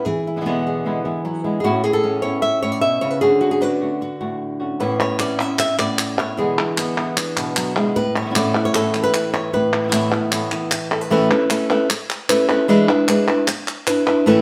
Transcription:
0.05 E3 G#4, muted nylon-string guitar stroke
0.27 E4
0.36 B2 D3 G#3 B3 E4
0.41 B2 D3 G#3 B3 E4
0.45 E2 B2 D3 G#3 B3 E4
0.67 G#4
0.85 E2 B2 D3 G#3 B3 E4
1.05 D3 E3 G#3 B3 E4
1.25 F#3, muted nylon-string guitar stroke
1.44 D3 G#3 B3 E4
1.60 A2 G#4
1.64 E3 B3 C#4 E4 F#4
1.84 B3 C#4 E4 G#4
1.93 A4
2.03 E3 B3 C#4 E4
2.22 B3 C#4 E4 C#5
2.42 E5, muted nylon-string guitar stroke
2.62 A2 B3 C#4 E4 C#5
2.72 D5
2.81 B2 E5
3.01 C#3 B3 C#4 E4 C#5
3.11 B4
3.21 D3 A3 C#4 F#4 G#4
3.41 A3 C#4 F#4
3.51 G#4
3.61 D3 A3 C#4 D4 F#4 B4
3.81 A3 C#4 F#4
4.01 F#4, muted nylon-string guitar stroke
4.21 A2 A3 F#4
4.60 A3 C#4 F#4
4.80 A2 E3 B3 C#4 E4 B4
5.00 B3 C#4 E4 C#5
5.19 E3 B3 C#4 E4 D5, clap
5.39 B3 C#4 E4 E5, clap
5.59 E5, muted nylon-string guitar stroke, clap
5.78 A2 B3 E4 D5, clap
5.98 clap
6.18 B3 C#4 E4 C#5, clap
6.37 E2 B2 D3 E3 G#3 B3 E4 G#4
6.58 D3 G#3 B3 E4
6.77 D3 G#3 B3 E4, clap
6.97 D3 G#3 B3 E4, clap
7.17 D4, muted nylon-string guitar stroke, clap
7.36 B2 D3 G#3 B3 E4, clap
7.56 F#3, clap
7.76 D3 G#3 B3 E4, clap
7.96 A2 B4, muted nylon-string guitar stroke
8.17 C#5
8.21 E3 B3 C#4 E4
8.26 E3 B3 C#4 E4
8.30 E3 B3 C#4 E4
8.35 A2 E3 A3 B3 C#4 E4 D5, clap
8.54 B3 C#4 E4, clap
8.65 C#5
8.74 A2 E3 B3 C#4 E4 A4, clap
8.94 E3 B3 C#4 E4, clap
9.04 B4
9.14 E4, muted nylon-string guitar stroke, clap
9.34 C#5, clap
9.53 A2 B4, muted nylon-string guitar stroke
9.74 E4
9.84 E3 A3 B3 E4
9.88 E3 A3 B3 E4
9.92 A2 E3 A3 B3 E4, clap
10.12 A3 B3 E4, clap
10.32 A2 E3 A3 B3 E4, clap
10.52 E3 A3 B3 E4, clap
10.71 E4, muted nylon-string guitar stroke, clap
10.92 A4, clap
11.01 B4
11.10 A2 E3 A3 C#4 E4 B4
11.30 A3 C#4 E4 B4
11.50 A3 C#4 E4 B4, clap
11.70 A3 C#4 E4 B4, clap
11.90 muted nylon-string guitar stroke, clap
12.10 clap
12.29 A3 C#4 E4 B4, clap
12.49 A3 C#4 E4 B4, clap
12.68 E3 G#3 D4 E4 B4
12.88 D4 E4 B4
13.08 G#3 D4 E4 B4, clap
13.28 D4 E4 B4, clap
13.47 muted nylon-string guitar stroke, clap
13.68 clap
13.87 D4 E4 B4, clap
14.07 D4 E4 B4, clap
14.26 A2 E3 A3 C#4 E4 B4

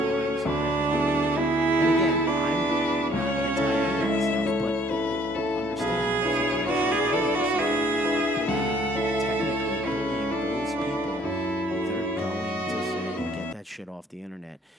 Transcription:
Already playing: C#4 C#5
0.00 A3 F#4 A4
0.45 D2 D4 B4
0.92 B3 E4 G#4 A4
1.36 B3 E4 G#4
1.81 B3 E4 G#4 A4
2.26 B3 D4 E4 G#4 B4
2.70 B3 E4 G#4
3.12 C#2 C#4 C#5
3.56 C#4 E4 A4
4.00 G#3 C#4 E4 A4 E5
4.45 C#4 E4 A4 C#5
4.90 C#4 E4 A4 B4
5.35 C#4 E4 A4
5.78 B1 G#4 B4
6.23 D4 E4 B4 C#5
6.68 D4 E4 F#4 B4 D5
6.92 G#4
7.12 D4 E4 A4 B4
7.35 F#4
7.57 D4 E4 G#4 B4 E5
8.04 D4 E4 B4
8.48 C#2 A4 F#5
8.95 C#4 E4 A4 E5
9.39 C#4 E4 A4 C#5
9.85 C#4 E4 A4 B4
10.31 C#4 D4 E4 A4
10.78 C#4 E4 A4 B4
11.23 F#2 E4 A4
11.69 C#4 F#4 A4 C#5
12.16 F#2 F#4 D#5
12.66 B3 D#4 A4
13.17 E2 B3 E5
13.26 C#4
13.35 B3
13.44 C#4

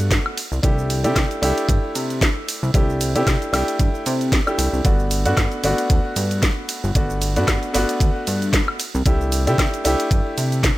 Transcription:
Already playing: G2 A3 B3 D4 F#4
0.11 kick, snare, closed hi-hat, ride, shaker
0.26 high woodblock
0.38 open hi-hat, ride, shaker
0.52 C2, shaker
0.63 C2 A3 D4 E4 G4, kick, closed hi-hat, ride, shaker
0.78 shaker
0.90 open hi-hat, ride, shaker
1.04 C3 A3 D4 E4 G4, closed hi-hat, shaker
1.16 C3, kick, snare, closed hi-hat, ride, high woodblock, shaker
1.31 closed hi-hat, shaker
1.41 C2 A3 D4 E4 G4, open hi-hat, ride, shaker
1.58 closed hi-hat, shaker
1.69 G2, kick, closed hi-hat, ride, shaker
1.95 C3, open hi-hat, ride, shaker
2.10 closed hi-hat, shaker
2.21 kick, snare, closed hi-hat, ride, shaker
2.49 open hi-hat, ride, shaker
2.63 C2, shaker
2.74 C2 A3 D4 E4 G4, kick, closed hi-hat, ride, shaker
2.90 shaker
3.01 open hi-hat, ride, shaker
3.15 C3 A3 D4 E4 G4, closed hi-hat, shaker
3.27 C3, kick, snare, closed hi-hat, ride, high woodblock, shaker
3.42 closed hi-hat, shaker
3.52 C2 A3 D4 E4 G4, snare, open hi-hat, ride, high woodblock, shaker
3.68 closed hi-hat, shaker
3.79 G2, kick, closed hi-hat, ride, shaker
3.95 shaker
4.06 C3, open hi-hat, ride, shaker
4.21 closed hi-hat, shaker
4.32 kick, snare, closed hi-hat, ride, shaker
4.46 A3 D4 E4 G4, high woodblock, shaker
4.58 C2, open hi-hat, ride, shaker
4.73 C2, shaker
4.84 G1 A3 B3 D4 F#4, kick, closed hi-hat, ride, shaker
4.99 shaker
5.11 open hi-hat, ride, shaker
5.25 G2 A3 B3 D4 F#4, closed hi-hat, shaker
5.37 G2, kick, snare, closed hi-hat, ride, high woodblock, shaker
5.52 closed hi-hat, shaker
5.63 G1 A3 B3 D4 F#4, open hi-hat, ride, shaker
5.78 closed hi-hat, shaker
5.90 D2, kick, closed hi-hat, ride, shaker
6.16 G2, open hi-hat, ride, shaker
6.31 closed hi-hat, shaker
6.43 kick, snare, closed hi-hat, ride, shaker
6.69 open hi-hat, ride, shaker
6.84 G1, shaker
6.95 G1 A3 B3 D4 F#4, kick, closed hi-hat, ride, shaker
7.10 shaker
7.22 open hi-hat, ride, shaker
7.36 G2 A3 B3 D4 F#4, closed hi-hat, shaker
7.48 G2, kick, snare, closed hi-hat, ride, high woodblock, shaker
7.63 closed hi-hat, shaker
7.73 G1 A3 B3 D4 F#4, snare, open hi-hat, ride, shaker
7.89 closed hi-hat, shaker
8.00 D2, kick, closed hi-hat, ride, shaker
8.27 G2, open hi-hat, ride, shaker
8.42 closed hi-hat, shaker
8.53 kick, snare, closed hi-hat, ride, shaker
8.68 high woodblock
8.80 open hi-hat, ride, shaker
8.95 C2, shaker
9.06 C2 A3 D4 E4 G4, kick, closed hi-hat, ride, shaker
9.21 shaker
9.32 open hi-hat, ride, shaker
9.46 C3 A3 D4 E4 G4, closed hi-hat, shaker
9.58 C3, kick, snare, closed hi-hat, ride, high woodblock, shaker
9.74 closed hi-hat, shaker
9.84 C2 A3 D4 E4 G4, open hi-hat, ride, shaker
10.00 closed hi-hat, shaker
10.11 G2, kick, closed hi-hat, ride, shaker
10.38 C3, open hi-hat, ride, shaker
10.52 closed hi-hat, shaker
10.64 kick, snare, closed hi-hat, ride, shaker

